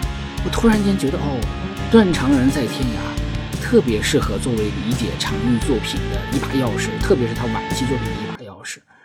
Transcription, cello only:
1.10 G3
1.27 G2
1.61 G3
1.78 G2
2.13 G3
2.30 G2
2.48 D3
5.29 G4
5.46 A4
5.63 G4
5.82 A4
5.98 G4
6.16 A4
6.32 G4
6.51 A4
6.67 G4
6.85 A4
7.02 G4
7.20 A4
7.38 A4

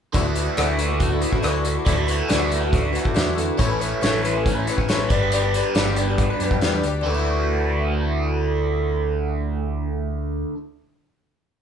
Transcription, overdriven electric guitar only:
0.13 D3 D4 F#4 A4
1.86 D3 D4 F#4 A4
3.58 A2 A3 C#4 E4 A4
5.09 G3 B3 D4 B4
7.04 D3 A3 D4
7.08 F#4

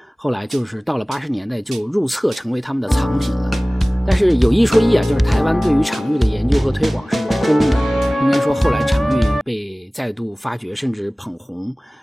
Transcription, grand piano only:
2.88 B3 D4
2.93 C#4 A4
4.70 D3 A#3 C4 G#4
5.28 E3 A3
5.33 C#4 G4
7.11 B4 E5
7.29 G4 C#5
7.41 F#4 B4
7.58 E4 A4
7.67 D3 B3
7.72 C#3 A4

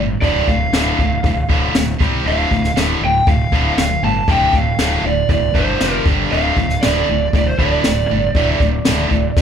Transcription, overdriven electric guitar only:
Already playing: D2 A2
0.21 D2 A2 D3
0.49 D2 A2
0.73 D2 A2 D3
0.99 D2 A2
1.23 D2 A2
1.49 D2 A2 D3
1.75 D2 A2
2.01 C3 G3 C4
2.27 D2 A2 D3
2.51 D2 A2
2.76 D2 A2 D3
3.03 D2 A2
3.27 D2 A2
3.53 D2 A2 D3
3.77 D2 A2
4.03 D2 A2
4.28 D2 A2 D3
4.54 D2 A2
4.79 D2 A2 D3
5.05 D2 A2
5.30 D2 A2
5.55 D2 A2 D3
5.81 F2 C3 F3
6.06 G2 D3 G3
6.32 D2 A2 D3
6.58 D2 A2
6.83 D2 A2 D3
7.09 D2 A2
7.33 D2 A2
7.59 D2 A2 D3
7.85 D2 A2
8.10 D2 A2
8.35 D2 A2 D3
8.60 D2 A2
8.85 D2 A2 D3
9.11 D2 A2
9.37 D2 A2

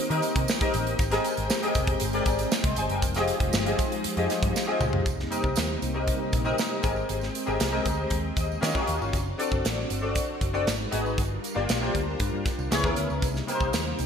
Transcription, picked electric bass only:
0.10 D#3
0.36 C3
0.75 A1
0.99 G#1
1.38 G#1
1.75 F1
2.01 G1
2.26 G#1
2.64 C2
2.78 G1
2.90 F#1
3.03 F1
3.41 F1
3.53 G1
4.05 muted picked electric bass stroke
4.17 F2
4.43 G2
4.80 C#2
5.06 C2
5.44 C2
5.57 D#2
5.83 C2
6.33 A#1
6.84 G#1
7.10 G#1
7.48 G#1
7.60 C2
7.85 D2
8.11 D#2
8.37 D#2
8.63 D#3
8.88 D#2
9.01 G1
9.14 F#1
9.52 F#1
9.65 A1
9.90 G1
10.41 F#1
10.67 G#1
10.93 G#1
11.18 G1
11.56 G1
11.69 A#1
11.95 D2
12.20 G2
12.34 G2
12.59 C2
12.71 C#2
12.84 D#2
12.97 D2
13.10 C#2
13.22 C2
13.61 C2
13.74 D#2
13.99 C2

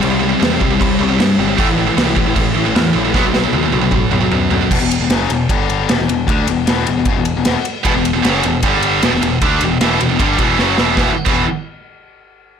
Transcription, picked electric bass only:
0.04 C2
0.42 E2
0.61 C2
0.81 C2
1.01 C2
1.19 G2
1.39 G1
1.59 A1
1.97 C2
2.17 A1
2.36 A1
2.55 A1
2.75 E2
2.95 A#1
3.15 B1
3.54 D#2
3.73 B1
3.92 B1
4.12 B1
4.32 F#2
4.52 F#2
4.71 E1
4.81 E1
5.00 E1
5.10 F#1
5.30 E1
5.50 G1
5.90 E1
5.99 E1
6.10 E1
6.28 D2
6.48 E1
6.69 E1
6.89 E1
6.98 E1
7.06 F#1
7.17 E1
7.36 E1
7.47 E1
7.85 E1
7.95 E1
8.15 E1
8.25 F#1
8.44 E1
8.63 G1
9.03 E1
9.13 E1
9.22 E1
9.42 D2
9.61 E1
9.81 E1
10.01 E1
10.10 E1
10.20 G1
10.39 E1
10.58 F#1
10.79 E1
10.97 E1
11.27 E1

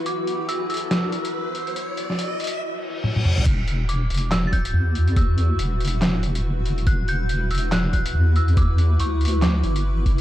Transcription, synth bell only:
0.06 D6
0.49 E6
0.70 E6
3.89 D6
4.32 E6
4.47 A6
4.53 G6
5.17 E6
6.87 F#6
7.09 G6
7.51 E6
7.72 F#6
7.93 F#6
8.36 E6
8.57 D6
9.00 C#6
9.43 D6

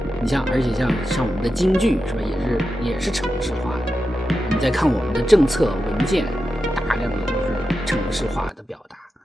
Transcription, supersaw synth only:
Already playing: F5
0.04 G#3 C4
1.75 A#3 C#4 F#4
3.45 B3 D#4
5.15 D#3 A#3 C#4 F5
6.85 G#3 C4

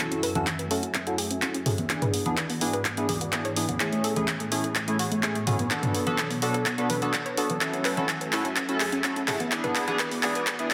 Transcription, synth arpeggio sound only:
0.11 C#4
0.23 B4
0.35 C#4
0.47 C#4
0.59 C#4
0.71 A4
0.83 C#4
0.95 C#4
1.07 C#4
1.18 G#4
1.31 C#4
1.42 C#4
1.54 C#4
1.66 G#4
1.78 B3
1.90 B3
2.02 B4
2.14 B3
2.26 B3
2.38 B4
2.50 B3
2.61 B3
2.73 B4
2.85 B3
2.97 B3
3.09 G#4
3.21 B3
3.33 B3
3.45 C#5
3.56 B3
3.69 B3
3.80 G#4
3.93 A3
4.04 A4
4.16 A3
4.28 A3
4.40 A3
4.52 G#4
4.64 A3
4.76 A3
4.88 A3
4.99 F#4
5.12 A3
5.23 A3
5.35 A3
5.47 F#4
5.59 B3
5.71 B3
5.83 A4
5.94 B3
6.07 B3
6.18 A4
6.31 B3
6.42 B3
6.54 A4
6.66 B3
6.78 B3
6.90 B4
7.02 B3
7.14 B3
7.26 C#5
7.37 B3
7.50 B3
7.61 A4
7.73 C#4
7.85 B4
7.97 C#4
8.09 C#4
8.21 C#4
8.33 A4
8.45 C#4
8.56 C#4
8.69 C#4
8.80 G#4
8.92 C#4
9.04 C#4
9.16 C#4
9.28 G#4
9.40 B3
9.52 B3
9.64 B4
9.75 B3
9.88 B3
9.99 B4
10.11 B3
10.23 B3
10.35 B4
10.47 B3
10.59 B3

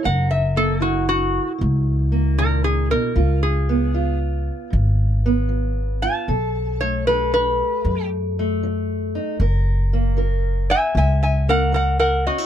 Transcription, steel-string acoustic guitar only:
0.03 F#2 A#4
0.56 A#3
0.80 F#3 E4
1.58 C#3
2.12 A#3
2.38 A#2
2.90 B2
3.16 C#3 F4
3.69 B3
3.94 F3 F4
4.70 G#2
5.26 B3
5.49 F3
6.03 F4
6.28 B2 A4
6.82 A3
7.08 F#3 A4
7.86 F#2
8.39 A3
8.63 F#3
9.15 D#4
9.41 F#2 A#4
9.93 A#3
10.17 F#3 A#4
10.95 C#3
11.48 A#3
11.72 F#3
12.28 C#4
12.38 E4

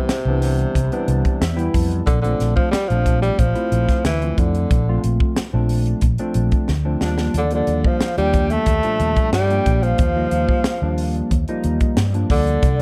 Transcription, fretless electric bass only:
0.09 muted fretless electric bass stroke
0.25 C2
0.75 C2
1.08 C2
1.41 E2
1.74 F2
2.07 A#1
2.40 A#1
2.73 muted fretless electric bass stroke
2.90 A#1
3.39 A#1
3.72 A#1
4.04 D2
4.38 F2
4.71 A#1
5.04 A#1
5.37 muted fretless electric bass stroke
5.53 A#1
6.02 A#1
6.35 A#1
6.68 D2
7.01 D#2
7.34 D#2
7.67 D#2
8.01 muted fretless electric bass stroke
8.17 D#2
8.66 D#2
9.00 D#2
9.32 G2
9.66 A#1
9.99 D#2
10.31 D#2
10.65 muted fretless electric bass stroke
10.82 D#2
11.31 D#2
11.64 D#2
11.97 G2
12.30 D2
12.63 C2

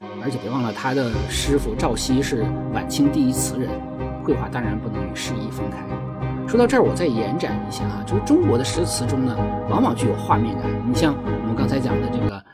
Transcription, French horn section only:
1.13 D#3 C4
4.30 D#3 C4
7.48 D#3 B3
10.61 D#3 B3

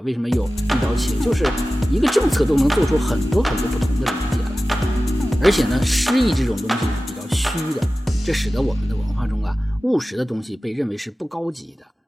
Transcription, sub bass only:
0.57 G#1
0.95 G#1
1.32 D#1
1.70 G#1
2.20 G#1
2.57 G#1
2.95 G#1
3.32 D#1
3.70 G#1
4.20 G#1
4.57 G#1
4.95 G#1
5.32 D#1
5.70 G#1
6.20 G#1
8.07 G#1

